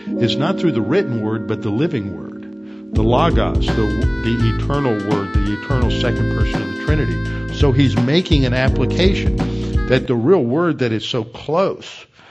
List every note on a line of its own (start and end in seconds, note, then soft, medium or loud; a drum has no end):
0.00 0.13 G#4 medium
0.00 2.26 A#4 medium
0.07 2.90 G#3 medium
0.07 2.92 B3 medium
0.12 2.93 D#4 medium
0.12 2.94 F#4 medium
0.16 2.95 C#5 medium
2.93 3.52 A1 loud
2.93 5.76 A3 medium
2.93 5.78 C4 medium
2.93 kick loud
2.93 closed hi-hat medium
2.98 5.79 E4 medium
2.98 5.80 G4 medium
3.02 5.81 A4 medium
3.19 closed hi-hat soft
3.30 kick medium
3.30 closed hi-hat medium
3.55 4.35 B1 medium
3.55 kick medium
3.55 closed hi-hat soft
3.66 4.06 C5 loud
3.66 snare loud
3.66 clap medium
3.66 closed hi-hat medium
3.90 closed hi-hat soft
4.01 4.40 B4 loud
4.01 kick medium
4.01 closed hi-hat medium
4.25 closed hi-hat soft
4.39 4.72 A1 medium
4.39 4.57 A4 loud
4.39 closed hi-hat medium
4.62 closed hi-hat soft
4.74 5.14 G4 medium
4.74 closed hi-hat medium
5.00 closed hi-hat medium
5.11 5.49 A4 loud
5.11 snare loud
5.11 clap medium
5.11 closed hi-hat medium
5.34 kick loud
5.34 closed hi-hat medium
5.46 5.83 B4 loud
5.46 closed hi-hat medium
5.70 5.81 A#1 medium
5.70 closed hi-hat soft
5.79 6.15 A1 loud
5.79 8.62 A3 medium
5.79 8.63 C4 medium
5.79 kick loud
5.79 closed hi-hat medium
5.83 8.65 E4 medium
5.83 8.66 G4 medium
5.83 8.29 C5 loud
5.88 8.67 C5 medium
6.04 closed hi-hat soft
6.16 6.40 A1 medium
6.16 closed hi-hat medium
6.41 kick loud
6.41 closed hi-hat soft
6.52 snare loud
6.52 clap medium
6.52 closed hi-hat medium
6.76 closed hi-hat soft
6.87 7.57 A1 medium
6.87 kick medium
6.87 closed hi-hat medium
7.11 closed hi-hat medium
7.25 closed hi-hat medium
7.48 snare soft
7.48 closed hi-hat soft
7.60 7.94 G1 medium
7.60 kick loud
7.60 closed hi-hat medium
7.86 closed hi-hat medium
7.96 snare loud
7.96 clap medium
7.96 closed hi-hat medium
8.20 closed hi-hat medium
8.31 8.54 A1 loud
8.31 kick medium
8.31 closed hi-hat medium
8.56 closed hi-hat soft
8.64 9.23 G#1 loud
8.64 10.06 G#3 medium
8.64 10.06 B3 medium
8.64 kick loud
8.64 closed hi-hat medium
8.69 10.06 D#4 medium
8.69 10.06 F#4 medium
8.74 10.06 A#4 medium
8.90 closed hi-hat soft
9.02 kick medium
9.02 closed hi-hat medium
9.26 10.06 A#1 medium
9.26 kick loud
9.26 closed hi-hat soft
9.38 snare loud
9.38 clap medium
9.38 closed hi-hat medium
9.61 closed hi-hat soft
9.73 9.92 G#4 medium
9.73 kick medium
9.73 closed hi-hat medium
9.97 closed hi-hat soft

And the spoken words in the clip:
is not through the written word, but the living word the Logos, the, the eternal Word, the eternal second person of the Trinity. So he's making an application that the real Word that is so close